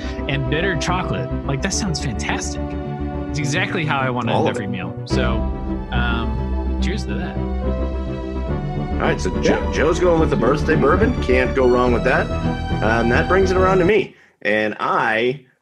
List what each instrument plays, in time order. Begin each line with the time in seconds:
Already playing: violin section G4, ambient pad G4, grand piano E5
0.03 analog synth bass C2, cello section C3, synth arpeggio sound C3, viola section C4 E4, ambient pad C4 E4 C5, violin section E5
0.17 analog synth bass C2, cello section C3, viola section B3, synth arpeggio sound C4
0.31 analog synth bass C2, cello section C3, viola section C4, synth arpeggio sound C4
0.45 analog synth bass C2, cello section C3, synth arpeggio sound C3, viola section C4
0.59 analog synth bass C2, cello section C3, french horn section G3 E4, viola section B3, synth arpeggio sound C4, grand piano E5
0.73 analog synth bass C2, cello section C3, viola section C4, synth arpeggio sound C4
0.87 analog synth bass C2, cello section C3, synth arpeggio sound C3, viola section C4
1.01 analog synth bass C2, cello section C3, synth arpeggio sound E3, viola section B3
1.16 cello section C3, analog synth bass C3, synth arpeggio sound G3, viola section C4
1.29 analog synth bass C2, cello section C3, synth arpeggio sound C3, viola section C4
1.43 analog synth bass C2, cello section C3, synth arpeggio sound E3, french horn section G3 E4, viola section B3
1.58 analog synth bass C2, cello section C3, synth arpeggio sound C4, viola section C4
1.71 analog synth bass D2, cello section D3, synth arpeggio sound D3, viola section A3 D4, ambient pad A3 D4 F#4 D5, violin section F#4 F#5
1.85 analog synth bass D2, cello section D3, viola section G3, synth arpeggio sound D4
1.99 analog synth bass D2, cello section D3, viola section A3, synth arpeggio sound D4
2.14 analog synth bass D2, cello section D3, synth arpeggio sound D3, viola section A3
2.28 analog synth bass D2, cello section D3, french horn section F#3 D4, viola section G3, synth arpeggio sound D4
2.42 analog synth bass D2, cello section D3, viola section A3, synth arpeggio sound D4
2.55 analog synth bass D2, synth arpeggio sound D3, cello section D3, viola section A3, grand piano D5
2.70 analog synth bass D2, cello section D3, synth arpeggio sound F#3, viola section G3
2.84 cello section D3, analog synth bass D3, synth arpeggio sound A3, viola section A3
2.98 analog synth bass D2, cello section D3, synth arpeggio sound D3, viola section A3
3.12 analog synth bass D2, cello section D3, french horn section F#3 D4, synth arpeggio sound F#3, viola section G3
3.27 analog synth bass D2, cello section D3, viola section A3, synth arpeggio sound D4
3.41 cello section B2, analog synth bass B2, synth arpeggio sound B3, ambient pad B3, viola section B3
3.56 cello section B2, analog synth bass B2, viola section A3, synth arpeggio sound B4
3.70 analog synth bass B2, cello section B2, viola section B3, synth arpeggio sound B4
3.83 analog synth bass B2, cello section B2, synth arpeggio sound B3, viola section B3
3.98 analog synth bass B2, cello section B2, french horn section F#3 D4, viola section A3, synth arpeggio sound B4
4.12 analog synth bass B2, cello section B2, viola section B3, synth arpeggio sound B4
4.25 analog synth bass B2, cello section B2, synth arpeggio sound B3, viola section B3
4.40 analog synth bass B2, cello section B2, viola section A3, synth arpeggio sound D4
4.54 cello section B2, analog synth bass B3, viola section B3, synth arpeggio sound F#4, grand piano B4
4.67 analog synth bass B2, cello section B2, synth arpeggio sound B3, viola section B3
4.82 analog synth bass B2, cello section B2, french horn section F#3 D4, viola section A3, synth arpeggio sound D4
4.97 analog synth bass B2, cello section B2, viola section B3, synth arpeggio sound B4
5.10 analog synth bass C2, double bass section C2, cello section C2, sub bass C2, synth arpeggio sound C3, ambient pad G3 E4 G4 C5, viola section G3 E4, violin section E4 E5, impact
5.26 analog synth bass C3
5.38 double bass section C2, cello section C2, analog synth bass C3, synth arpeggio sound G3, viola section G3 E4, grand piano G4
5.53 analog synth bass C2, cello section C2, synth arpeggio sound C3, viola section G3 E4
5.65 double bass section C2, cello section C2, analog synth bass C3, french horn section G3 E4, synth arpeggio sound G3, viola section G3 E4, violin section A4 A5
5.80 analog synth bass C2
5.94 analog synth bass C2, double bass section C2, cello section C2, synth arpeggio sound C3, viola section G3 E4
6.08 analog synth bass C2, cello section C2, viola section G3 E4, synth arpeggio sound C4
6.22 analog synth bass C2, double bass section C2, cello section C2, viola section G3 E4, synth arpeggio sound C4
6.35 analog synth bass C2, cello section C2, synth arpeggio sound C3, viola section G3 E4
6.50 analog synth bass C2, french horn section G3 E4
6.64 analog synth bass C2, cello section C2, viola section G3 E4, synth arpeggio sound C4
6.78 analog synth bass C2, double bass section C2, cello section C2, synth arpeggio sound C3, viola section G3 E4, violin section G4 G5
6.93 analog synth bass C3
7.07 double bass section C2, cello section C2, analog synth bass C3, synth arpeggio sound G3, viola section G3 E4
7.22 analog synth bass C2, cello section C2, synth arpeggio sound C3, viola section G3 E4
7.36 double bass section C2, cello section C2, analog synth bass C3, synth arpeggio sound G3, french horn section G3 E4, viola section G3 E4, violin section F#4 F#5
7.50 analog synth bass C2
7.62 double bass section C2, cello section C2, analog synth bass C2, synth arpeggio sound C3, viola section G3 E4, violin section E4 E5, grand piano C5
7.78 cello section C2, analog synth bass C2, viola section G3 E4, synth arpeggio sound C4
7.92 double bass section C2, cello section C2, analog synth bass C2, viola section G3 E4, synth arpeggio sound C4
8.06 cello section C2, analog synth bass C2, synth arpeggio sound C3, viola section G3 E4
8.21 analog synth bass C2, french horn section G3 E4
8.35 cello section C2, analog synth bass C2, viola section G3 E4, synth arpeggio sound C4
8.48 sub bass D1, double bass section D2, cello section D2, analog synth bass D2, synth arpeggio sound D3, ambient pad F#3 D4 A4 D5, viola section F#3 D4, violin section F#4 F#5
8.63 analog synth bass D3
8.76 cello section D2, double bass section D2, analog synth bass D3, viola section F#3 D4, synth arpeggio sound A3
8.90 analog synth bass D2, cello section D2, synth arpeggio sound D3, viola section F#3 D4
9.04 cello section D2, double bass section D2, analog synth bass D3, viola section F#3 D4, synth arpeggio sound A3, french horn section A3 F#4, violin section B4 B5
9.19 analog synth bass D2
9.32 analog synth bass D2, cello section D2, double bass section D2, synth arpeggio sound D3, viola section F#3 D4
9.47 cello section D2, analog synth bass D2, viola section F#3 D4, synth arpeggio sound D4
9.61 double bass section D2, analog synth bass D2, cello section D2, viola section F#3 D4, synth arpeggio sound D4, grand piano D5
9.75 cello section D2, analog synth bass D2, synth arpeggio sound D3, viola section F#3 D4
9.90 analog synth bass D2, french horn section A3 F#4
10.04 cello section D2, analog synth bass D2, viola section F#3 D4, synth arpeggio sound D4
10.17 double bass section D2, cello section D2, analog synth bass D2, synth arpeggio sound D3, viola section F#3 D4, violin section A4 A5
10.32 analog synth bass D3
10.46 cello section D2, double bass section D2, analog synth bass D3, viola section F#3 D4, synth arpeggio sound A3
10.59 analog synth bass D2, cello section D2, synth arpeggio sound D3, viola section F#3 D4
10.73 cello section D2, double bass section D2, analog synth bass D3, viola section F#3 D4, synth arpeggio sound A3, french horn section A3 F#4, violin section G4 G5
10.89 analog synth bass D2
11.01 cello section D2, double bass section D2, analog synth bass D2, synth arpeggio sound D3, viola section F#3 D4, violin section D5 D6
11.16 cello section D2, analog synth bass D2, viola section F#3 D4, synth arpeggio sound D4
11.30 cello section D2, analog synth bass D2, double bass section D2, viola section F#3 D4, synth arpeggio sound D4
11.44 cello section D2, analog synth bass D2, synth arpeggio sound D3, viola section F#3 D4
11.59 analog synth bass D2, french horn section A3 F#4, violin section F#5 F#6
11.73 cello section D2, analog synth bass D2, viola section F#3 D4, synth arpeggio sound D4
11.86 double bass section E1, sub bass E1, cello section E2, analog synth bass E2, viola section E3 B3, synth arpeggio sound E3, ambient pad E3 B3 B4 E5, violin section E5 E6
12.02 analog synth bass E3
12.15 double bass section E1, cello section E2, viola section E3 B3, analog synth bass E3, synth arpeggio sound B3
12.29 cello section E2, analog synth bass E2, synth arpeggio sound E3, viola section E3 B3
12.42 double bass section E1, cello section E2, analog synth bass E3, viola section E3 B3, french horn section B3 E4, synth arpeggio sound B3, violin section G5 G6
12.58 analog synth bass E2
12.70 double bass section E1, cello section E2, analog synth bass E2, viola section E3 B3, synth arpeggio sound E3
12.85 cello section E2, analog synth bass E2, viola section E3 B3, synth arpeggio sound E4
12.99 double bass section E1, cello section E2, analog synth bass E2, viola section E3 B3, synth arpeggio sound E4
13.13 cello section E2, analog synth bass E2, synth arpeggio sound E3, viola section E3 B3
13.27 analog synth bass E2, french horn section B3 E4
13.41 cello section E2, analog synth bass E2, viola section E3 B3, synth arpeggio sound E4
13.55 double bass section E1, cello section E2, analog synth bass E2, viola section E3 B3, synth arpeggio sound E3, grand piano E5, violin section E5 E6
13.71 analog synth bass E3
13.84 double bass section E1, cello section E2, viola section E3 B3, analog synth bass E3, synth arpeggio sound B3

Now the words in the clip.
and bitter chocolate. Like that sounds fantastic. It's exactly how I want to All end of every meal. So, um, cheers to that. All right, so jo- Yeah. Joe's going with the Cheers birthday to you, bourbon. man. Can't go wrong with that. Um, that brings it around to me, and I